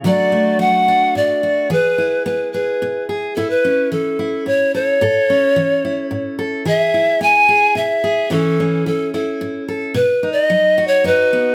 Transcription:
<<
  \new Staff \with { instrumentName = "Pan flute" } { \time 3/4 \key a \major \tempo 4 = 109 d''4 fis''4 d''4 | b'4 b'8 b'4 r8 | a'16 b'8. a'4 cis''8 cis''8~ | cis''2~ cis''8 r8 |
e''4 gis''4 e''4 | a'4 a'8 a'4 r8 | \tuplet 3/2 { b'4 dis''8~ dis''4 cis''8 } b'4 | }
  \new Staff \with { instrumentName = "Steel-string acoustic guitar" } { \time 3/4 \key a \major << { <fis a d' fis'>8 a4 d'4 fis'8 | gis'8 e'4 gis'4 gis'8 | e'8 cis'4 e'4 a'8 | a'8 cis'4 e'4 a'8 |
gis'8 e'4 gis'4 gis'8 | <e cis' e'>8 cis'4 e'4 a'8 | r8 dis'4 fis'8 dis'8 b8 | } \\ { d4 fis4 a,4 | e4 b4 b,4 | a,4 e4 a,4 | a,4 e4 a,4 |
e4 b4 b,4 | a,4 e4 a,4 | b,4 fis4 fis,4 | } >> }
>>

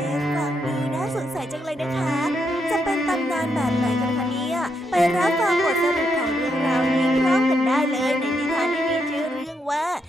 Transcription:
\new Staff \with { instrumentName = "Cello" } { \time 3/4 \key c \major \tempo 4 = 116 << { d4 c4. r8 | c8 d'8 e'16 f'16 e'8 d'8 c'8 | b2~ b8. r16 | f8 e'8 f'16 g'16 f'8 e'8 d'8 |
c'2~ c'8 d'8 | \key d \minor c'8 d'8 e'16 f'16 e'8 d'8 c'8 | } \\ { r2. | r2. | a,4. r4. | r2. |
e4. r4. | r2. | } >> }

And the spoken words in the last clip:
ฟังดูน่าสงสัยจังเลยนะคะจะเป็นตำนานแบบไหนกันคะเนี่ยไปรับฟังบทสรุปของเรื่องราวนี้พร้อมกันได้เลยในนิทานที่มีชื่อเรื่องว่า